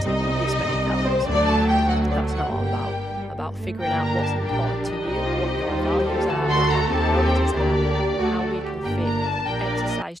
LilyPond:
<<
  \new Staff \with { instrumentName = "Violin section" } { \time 6/8 \key g \minor \tempo 4. = 96 ees'2~ ees'8 c'8 | d'8 a'8 g'8 fis'8 d'8 fis'8 | g'4. r4. | g''8 bes''8 a''8 g''8 d''8 ees''8 |
ees''2~ ees''8 r8 | a''8 c'''8 bes''8 a''8. g''16 c''8 | d''2~ d''8 r8 | g''8 bes''8 a''8 g''8 d''8 ees''8 | }
  \new Staff \with { instrumentName = "Violin section" } { \time 6/8 \key g \minor << { ees''2~ ees''8 c''8 | d''8 a''8 g''8 fis''8 d''8 fis''8 | g''4. r4. | bes'2. |
c''2. | a'4. g'4. | bes'4. fis'4 r8 | bes'4. bes'4. | } \\ { r2. | r2. | r2. | g'2. |
g'4. g'4. | fis'4. ees'4. | g'4. a'4 r8 | bes'4. g'4. | } >> }
  \new Staff \with { instrumentName = "Cello section" } { \time 6/8 \key g \minor c,4. c,4. | d,2. | g,2~ g,8 r8 | bes'4. d'4. |
ees'4. f'8 g'8 a'8~ | a'2. | d'4. fis'8 a'8 g'8 | r4. bes'4. | }
  \new Staff \with { instrumentName = "Viola section" } { \time 6/8 \key g \minor << { c'8 c'8 c'8 c'8 c'8 c'8 | a4. a4. | bes4. g8 bes8 a8 | d'4. d'4. |
ees'8 f'8 g'8 ees'8 ees'8 f'8 | fis'4. g'4. | g'4. fis'4 r8 | d'4. d'4. | } \\ { g8 g8 g8 g8 g8 g8 | fis4. fis4. | g4. r4. | bes4. g4.~ |
g4. g4. | a4. c'4. | bes4. a4 r8 | bes4. bes4. | } >> }
  \new Staff \with { instrumentName = "Double bass section" } { \clef bass \time 6/8 \key g \minor c,4. c,4. | d,2. | g,,2~ g,,8 r8 | g,,4. bes,,4. |
c,4. ees,4. | d,4. ees,4. | d,4. d,4. | g,,4. bes,,4. | }
>>